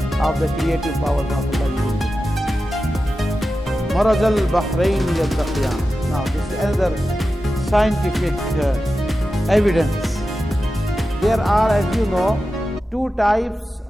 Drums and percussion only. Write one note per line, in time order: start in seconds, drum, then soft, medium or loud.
0.00 closed hi-hat medium
0.00 shaker medium
0.12 kick loud
0.12 closed hi-hat medium
0.12 tambourine soft
0.12 shaker medium
0.23 closed hi-hat medium
0.23 tambourine soft
0.23 shaker medium
0.35 open hi-hat medium
0.35 tambourine soft
0.35 shaker medium
0.47 closed hi-hat medium
0.47 tambourine soft
0.47 shaker medium
0.59 kick loud
0.59 snare loud
0.59 clap loud
0.59 closed hi-hat medium
0.59 tambourine medium
0.59 shaker medium
0.71 closed hi-hat medium
0.71 shaker medium
0.82 open hi-hat medium
0.82 tambourine soft
0.82 shaker medium
0.95 closed hi-hat medium
0.95 shaker medium
1.06 kick loud
1.06 closed hi-hat medium
1.06 tambourine medium
1.06 shaker medium
1.18 closed hi-hat medium
1.18 shaker medium
1.30 open hi-hat medium
1.30 tambourine medium
1.30 shaker medium
1.42 closed hi-hat medium
1.42 shaker medium
1.53 kick loud
1.53 snare loud
1.53 clap loud
1.53 closed hi-hat medium
1.53 tambourine loud
1.53 shaker medium
1.65 closed hi-hat soft
1.65 shaker soft
1.77 open hi-hat medium
1.77 tambourine medium
1.77 shaker medium
1.89 closed hi-hat medium
1.89 tambourine soft
1.89 shaker medium
2.01 kick loud
2.01 closed hi-hat medium
2.01 tambourine soft
2.01 shaker medium
2.12 closed hi-hat medium
2.12 shaker medium
2.24 open hi-hat medium
2.24 tambourine soft
2.24 shaker medium
2.36 closed hi-hat medium
2.36 tambourine soft
2.36 shaker medium
2.48 kick loud
2.48 snare loud
2.48 clap loud
2.48 closed hi-hat medium
2.48 tambourine medium
2.48 shaker medium
2.59 closed hi-hat medium
2.59 shaker medium
2.71 open hi-hat medium
2.71 tambourine medium
2.71 shaker medium
2.83 closed hi-hat medium
2.83 shaker medium
2.95 kick loud
2.95 closed hi-hat medium
2.95 tambourine medium
2.95 shaker medium
3.07 closed hi-hat medium
3.07 shaker medium
3.18 open hi-hat medium
3.18 tambourine medium
3.18 shaker medium
3.30 closed hi-hat medium
3.30 tambourine soft
3.30 shaker medium
3.42 kick loud
3.42 snare loud
3.42 clap loud
3.42 closed hi-hat medium
3.42 tambourine medium
3.42 shaker medium
3.54 closed hi-hat soft
3.54 shaker soft
3.66 open hi-hat medium
3.66 tambourine medium
3.66 shaker medium
3.78 closed hi-hat medium
3.78 shaker medium
3.90 kick loud
3.90 closed hi-hat medium
3.90 tambourine soft
3.90 shaker medium
4.01 closed hi-hat medium
4.01 shaker medium
4.13 open hi-hat medium
4.13 tambourine soft
4.13 shaker medium
4.25 closed hi-hat medium
4.25 tambourine soft
4.25 shaker medium
4.36 kick loud
4.36 snare medium
4.36 clap loud
4.36 closed hi-hat medium
4.36 tambourine medium
4.36 shaker medium
4.49 closed hi-hat medium
4.49 shaker medium
4.60 open hi-hat medium
4.60 tambourine soft
4.60 shaker medium
4.72 closed hi-hat medium
4.72 shaker loud
4.84 kick loud
4.84 snare medium
4.84 closed hi-hat medium
4.84 tambourine medium
4.84 shaker medium
4.92 snare medium
4.92 closed hi-hat medium
4.92 shaker medium
5.00 snare medium
5.07 snare medium
5.07 open hi-hat medium
5.07 tambourine medium
5.07 shaker medium
5.16 snare medium
5.16 closed hi-hat medium
5.16 shaker medium
5.23 snare medium
5.31 kick loud
5.31 snare loud
5.31 closed hi-hat medium
5.31 tambourine medium
5.31 shaker medium
5.39 snare medium
5.43 snare loud
5.43 closed hi-hat soft
5.43 shaker soft
5.55 snare medium
5.55 open hi-hat medium
5.55 tambourine medium
5.55 shaker medium
5.63 snare loud
5.63 tambourine soft
5.67 snare loud
5.67 closed hi-hat medium
5.67 shaker medium
5.79 kick loud
5.79 closed hi-hat medium
5.79 tambourine soft
5.79 shaker medium
5.90 closed hi-hat medium
5.90 shaker medium
6.02 open hi-hat medium
6.02 tambourine soft
6.02 shaker medium
6.14 closed hi-hat medium
6.14 shaker medium
6.26 kick loud
6.26 snare loud
6.26 clap loud
6.26 closed hi-hat medium
6.26 tambourine medium
6.26 shaker medium
6.38 closed hi-hat medium
6.38 shaker medium
6.50 open hi-hat medium
6.50 tambourine medium
6.50 shaker medium
6.61 closed hi-hat medium
6.61 shaker medium
6.73 kick loud
6.73 closed hi-hat medium
6.73 tambourine medium
6.73 shaker medium
6.85 closed hi-hat medium
6.85 shaker medium
6.97 open hi-hat medium
6.97 tambourine medium
6.97 shaker medium
7.08 closed hi-hat medium
7.08 tambourine soft
7.08 shaker medium
7.20 kick loud
7.20 snare loud
7.20 clap loud
7.20 closed hi-hat medium
7.20 tambourine medium
7.20 shaker medium
7.32 closed hi-hat soft
7.32 shaker soft
7.44 open hi-hat medium
7.44 tambourine medium
7.44 shaker medium
7.56 closed hi-hat medium
7.56 tambourine soft
7.56 shaker medium
7.68 kick loud
7.68 closed hi-hat medium
7.68 tambourine soft
7.68 shaker medium
7.79 closed hi-hat medium
7.79 shaker medium
7.91 open hi-hat medium
7.91 tambourine soft
7.91 shaker medium
8.03 closed hi-hat medium
8.03 tambourine soft
8.03 shaker medium
8.15 kick loud
8.15 snare loud
8.15 clap loud
8.15 closed hi-hat medium
8.15 tambourine medium
8.15 shaker medium
8.27 closed hi-hat medium
8.27 shaker medium
8.38 open hi-hat medium
8.38 tambourine soft
8.38 shaker medium
8.50 closed hi-hat medium
8.50 shaker medium
8.62 kick loud
8.62 closed hi-hat medium
8.62 tambourine medium
8.62 shaker medium
8.74 closed hi-hat medium
8.74 shaker medium
8.85 open hi-hat medium
8.85 tambourine medium
8.85 shaker medium
8.97 closed hi-hat medium
8.97 tambourine soft
8.97 shaker medium
9.09 kick loud
9.09 snare loud
9.09 clap loud
9.09 closed hi-hat medium
9.09 tambourine medium
9.09 shaker medium
9.21 closed hi-hat soft
9.21 shaker soft
9.33 open hi-hat medium
9.33 tambourine medium
9.33 shaker medium
9.45 closed hi-hat medium
9.45 tambourine soft
9.45 shaker medium
9.57 kick loud
9.57 closed hi-hat medium
9.57 tambourine soft
9.57 shaker medium
9.68 closed hi-hat medium
9.68 shaker medium
9.80 open hi-hat medium
9.80 tambourine soft
9.80 shaker medium
9.92 closed hi-hat medium
9.92 tambourine soft
9.92 shaker medium
10.04 kick loud
10.04 snare loud
10.04 clap loud
10.04 closed hi-hat medium
10.04 tambourine medium
10.04 shaker medium
10.15 closed hi-hat medium
10.15 shaker medium
10.27 open hi-hat medium
10.27 tambourine medium
10.27 shaker medium
10.39 closed hi-hat medium
10.39 shaker medium
10.51 kick loud
10.51 closed hi-hat medium
10.51 tambourine medium
10.51 shaker medium
10.63 closed hi-hat medium
10.63 shaker medium
10.75 open hi-hat medium
10.75 tambourine medium
10.75 shaker medium
10.87 closed hi-hat medium
10.87 shaker medium
10.98 kick loud
10.98 snare medium
10.98 clap loud
10.98 closed hi-hat medium
10.98 tambourine medium
10.98 shaker medium
11.10 closed hi-hat soft
11.10 shaker soft
11.22 open hi-hat medium
11.22 tambourine medium
11.22 shaker medium
11.34 closed hi-hat medium
11.34 shaker medium
11.46 kick loud
11.46 closed hi-hat medium
11.46 tambourine soft
11.46 shaker medium
11.57 closed hi-hat medium
11.57 tambourine soft
11.57 shaker medium
11.69 open hi-hat medium
11.69 tambourine soft
11.69 shaker medium
11.81 closed hi-hat medium
11.81 shaker medium
11.93 kick loud
11.93 snare loud
11.93 clap loud
11.93 closed hi-hat medium
11.93 tambourine medium
11.93 shaker medium
12.04 closed hi-hat medium
12.04 shaker medium
12.16 open hi-hat medium
12.16 tambourine soft
12.16 shaker medium
12.28 closed hi-hat medium
12.28 shaker medium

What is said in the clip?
of the creative powers of Allah you will deny? Marajal Bahraini yaltaqiyan. Now, this is another scientific uh, evidence. There are, as you know, two types